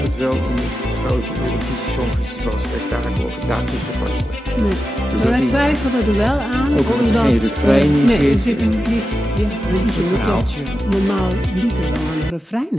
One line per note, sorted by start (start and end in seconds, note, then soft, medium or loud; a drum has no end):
0.00 2.09 C5 medium
0.06 0.17 A1 loud
0.06 2.11 A3 medium
0.06 2.11 E4 medium
0.06 2.11 G4 medium
0.06 6.23 B4 medium
0.06 kick loud
0.06 closed hi-hat medium
0.19 0.23 A3 loud
0.32 0.43 E2 medium
0.32 0.36 A3 medium
0.32 closed hi-hat medium
0.45 0.56 A1 medium
0.45 closed hi-hat medium
0.58 0.69 A1 loud
0.58 0.64 E4 medium
0.58 snare loud
0.58 closed hi-hat medium
0.71 0.75 C4 medium
0.84 0.95 A1 loud
0.84 0.90 A4 medium
0.84 closed hi-hat medium
0.97 1.07 A1 medium
0.97 closed hi-hat medium
1.09 1.20 A1 loud
1.09 1.13 A3 medium
1.09 kick loud
1.09 closed hi-hat medium
1.23 1.26 A3 medium
1.35 1.46 A1 medium
1.35 closed hi-hat medium
1.48 1.59 A1 medium
1.48 1.52 A3 medium
1.48 closed hi-hat medium
1.61 1.72 A1 loud
1.61 1.68 A3 medium
1.61 snare loud
1.61 closed hi-hat medium
1.87 1.98 A1 medium
1.87 1.94 A4 medium
1.87 closed hi-hat medium
2.00 2.11 A1 medium
2.00 2.10 A3 medium
2.00 closed hi-hat medium
2.13 2.24 B1 loud
2.13 4.18 D4 medium
2.13 4.18 A4 medium
2.13 kick loud
2.13 closed hi-hat medium
2.26 2.30 B3 medium
2.39 2.50 F#1 medium
2.39 2.43 B3 loud
2.39 closed hi-hat medium
2.52 2.63 B1 medium
2.52 closed hi-hat medium
2.65 2.76 B1 loud
2.65 2.71 F#4 medium
2.65 snare loud
2.65 closed hi-hat medium
2.78 2.82 D4 medium
2.91 3.01 B1 medium
2.91 2.97 B4 medium
2.91 closed hi-hat medium
3.03 3.14 B1 medium
3.03 closed hi-hat medium
3.16 3.27 B1 loud
3.16 3.20 B3 medium
3.16 kick loud
3.16 closed hi-hat medium
3.29 3.33 B3 medium
3.42 3.53 B1 loud
3.42 closed hi-hat medium
3.55 3.66 B1 medium
3.55 3.59 B3 medium
3.55 closed hi-hat medium
3.68 3.79 B1 loud
3.68 3.75 B3 medium
3.68 snare loud
3.68 closed hi-hat medium
3.94 4.05 B1 medium
3.94 4.00 B4 medium
3.94 closed hi-hat medium
4.07 4.18 B1 medium
4.07 4.17 B3 medium
4.07 closed hi-hat medium
4.20 4.31 C2 loud
4.20 6.25 C4 medium
4.20 6.25 G4 medium
4.20 6.25 D5 medium
4.20 8.30 E5 medium
4.20 kick loud
4.20 closed hi-hat medium
4.33 4.37 C4 medium
4.46 4.57 G1 medium
4.46 4.50 C4 loud
4.46 closed hi-hat medium
4.59 4.70 C2 medium
4.59 closed hi-hat medium
4.72 4.82 C2 loud
4.72 4.78 G4 medium
4.72 snare loud
4.72 closed hi-hat medium
4.85 4.88 E4 medium
4.98 5.08 C2 medium
4.98 5.04 C5 medium
4.98 closed hi-hat medium
5.10 5.21 C2 medium
5.10 closed hi-hat medium
5.23 5.34 C2 loud
5.23 5.27 C4 medium
5.23 kick loud
5.23 closed hi-hat medium
5.36 5.40 C4 medium
5.49 5.60 C2 loud
5.49 closed hi-hat medium
5.62 5.73 C2 medium
5.62 5.66 C4 medium
5.62 closed hi-hat medium
5.75 5.86 C2 loud
5.75 5.82 C4 medium
5.75 snare loud
5.75 closed hi-hat medium
6.01 6.12 C2 loud
6.01 6.07 C5 medium
6.01 closed hi-hat medium
6.14 6.25 C2 medium
6.14 6.24 C4 medium
6.14 closed hi-hat medium
6.27 6.38 D2 loud
6.27 8.32 D4 medium
6.27 8.32 A4 medium
6.27 8.32 C5 medium
6.27 8.32 F#5 medium
6.27 kick loud
6.27 closed hi-hat medium
6.40 6.44 D4 loud
6.53 6.63 A1 loud
6.53 6.57 D4 medium
6.53 closed hi-hat medium
6.66 6.76 D2 medium
6.66 closed hi-hat medium
6.79 6.89 D2 loud
6.79 6.85 A4 medium
6.79 snare loud
6.79 closed hi-hat medium
6.91 6.95 F#4 medium
7.04 7.15 D2 medium
7.04 7.11 D5 medium
7.04 closed hi-hat medium
7.17 7.28 D2 medium
7.17 closed hi-hat medium
7.30 7.41 D2 loud
7.30 7.34 D4 medium
7.30 kick loud
7.30 closed hi-hat medium
7.30 swell medium
7.43 7.47 D4 medium
7.56 7.67 D2 medium
7.56 closed hi-hat medium
7.69 7.80 D2 medium
7.69 7.75 D4 medium
7.69 snare soft
7.69 closed hi-hat medium
7.82 7.93 D2 loud
7.82 7.86 A4 medium
7.82 snare loud
7.82 closed hi-hat medium
7.95 snare medium
8.08 8.19 D1 medium
8.08 8.14 D4 medium
8.08 snare medium
8.08 closed hi-hat medium
8.21 8.32 D2 medium
8.21 8.25 A4 medium
8.21 snare medium
8.21 closed hi-hat medium
8.34 8.44 A1 loud
8.34 10.38 A3 medium
8.34 10.39 E4 medium
8.34 10.38 G4 medium
8.34 10.39 B4 medium
8.34 10.39 C5 medium
8.34 kick loud
8.34 closed hi-hat medium
8.47 8.50 A3 loud
8.59 8.70 E2 medium
8.59 8.63 A3 loud
8.59 closed hi-hat medium
8.72 8.83 A1 medium
8.72 closed hi-hat medium
8.85 8.96 A1 loud
8.85 8.92 E4 medium
8.85 snare loud
8.85 closed hi-hat loud
8.98 9.02 C4 medium
9.11 9.22 A1 loud
9.11 9.18 A4 medium
9.11 closed hi-hat medium
9.24 9.35 A1 medium
9.24 closed hi-hat medium
9.37 9.48 A1 loud
9.37 9.41 A3 medium
9.37 kick loud
9.37 closed hi-hat medium
9.50 9.54 A3 medium
9.63 9.74 A1 medium
9.63 closed hi-hat medium
9.76 9.87 A1 medium
9.76 9.80 A3 medium
9.76 closed hi-hat medium
9.89 10.00 A1 loud
9.89 9.95 A3 medium
9.89 snare loud
9.89 closed hi-hat medium
10.15 10.26 A1 medium
10.15 10.21 A4 medium
10.15 closed hi-hat medium
10.27 10.38 A1 medium
10.27 10.37 A3 medium
10.27 closed hi-hat medium
10.40 10.51 B1 loud
10.40 12.30 D4 medium
10.40 12.30 A4 medium
10.40 12.30 B4 medium
10.40 kick loud
10.40 closed hi-hat loud
10.53 10.57 B3 loud
10.66 10.77 F#1 loud
10.66 10.70 B3 medium
10.66 closed hi-hat medium
10.79 10.90 B1 medium
10.79 closed hi-hat medium
10.92 11.03 B1 loud
10.92 10.99 F#4 medium
10.92 snare loud
10.92 closed hi-hat medium
11.05 11.09 D4 medium
11.18 11.29 B1 medium
11.18 11.25 B4 medium
11.18 closed hi-hat medium
11.31 11.42 B1 medium
11.31 closed hi-hat medium
11.44 11.55 B1 loud
11.44 11.48 B3 medium
11.44 kick loud
11.44 closed hi-hat medium
11.57 11.61 B3 medium
11.70 11.81 B1 medium
11.70 closed hi-hat medium
11.83 11.94 B1 medium
11.83 11.87 B3 medium
11.83 closed hi-hat medium
11.96 12.07 B1 loud
11.96 12.02 B3 medium
11.96 snare loud
11.96 closed hi-hat medium
12.21 12.30 B1 medium
12.21 12.28 B4 medium
12.21 closed hi-hat medium